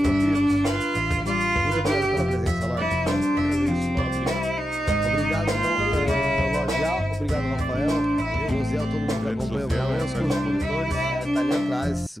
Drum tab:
SH |xxxxxxxxxx-xxxxx|xx-xxx-xxx-xxx-x|xxxxxx-xxx-xxx-x|x-x-x-x-x-x-x-x-|
SD |----o-------o---|----o-------o---|----o-------o---|----o-------o---|
BD |o------o--o-----|o---------o-----|o------oo-o-----|o-o----oo-------|

SH |x-xxx-x-x-xxx-xx|
SD |----o-------o---|
BD |o-----o-o-------|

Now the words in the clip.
Vampiros. Muito obrigado pela presença, Lorde. Eu que agradeço, Nobre. Obrigado, então, ah, Lorde A. Obrigado, Rafael. Valeu. Josiel, todo mundo que Grande acompanhou Josiel, é atrás dos conosco. monitores. É, tá ali atrás.